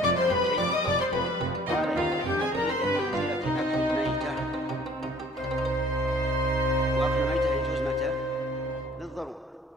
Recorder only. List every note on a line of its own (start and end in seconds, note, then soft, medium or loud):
0.03 0.17 D5 loud
0.18 0.33 C5 loud
0.32 0.58 B4 loud
0.58 0.64 D5 medium
0.73 0.79 D#5 medium
0.87 1.00 D5 loud
1.00 1.12 C5 medium
1.13 1.19 B4 medium
1.70 1.76 F4 medium
1.75 1.99 D#4 medium
1.97 2.26 F4 medium
2.27 2.43 G4 medium
2.41 2.55 G#4 medium
2.55 2.72 A#4 medium
2.70 2.85 C5 medium
2.84 3.01 B4 medium
2.99 3.16 G4 medium
3.14 3.44 F4 medium
3.44 4.68 D#4 medium
5.37 8.78 C5 medium